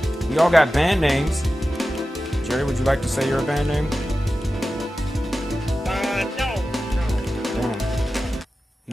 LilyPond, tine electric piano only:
\new Staff \with { instrumentName = "Tine electric piano" } { \time 4/4 \key d \dorian \tempo 4 = 170 <a e' f' g' c''>8. <a e' f' g' c''>8. <a e' f' g' c''>16 r8. <a e' f' g' c''>4 <a e' f' g' d''>16 r16 | <a e' f' g' c''>8. <a e' f' g' c''>8. <a e' f' g' c''>16 r8. <f a e' g' c''>4 <a e' f' g' d''>16 r16 | <a d' e' f' b'>8. <a d' e' f' b'>8. <a d' e' f' b'>16 r8. <f a d' e' b'>4 <a d' e' f' d''>16 r16 | <a d' e' f' b'>8. <a d' e' f' b'>8. <a d' e' f' b'>16 r8. <a d' e' f' b'>4 <a d' e' f' d''>16 r16 |
<a c' e' g' b'>8. <a c' e' g' b'>8. <a c' e' g' b'>16 r8. <a c' e' g' b''>4 <a c' e' g' c''>16 r16 | <a c' e' g' b'>8. <a c' e' g' b'>8. <a c' e' g' b'>16 r8. <a c' e' g' b'>4 <a c' e' g' c''>16 r16 | }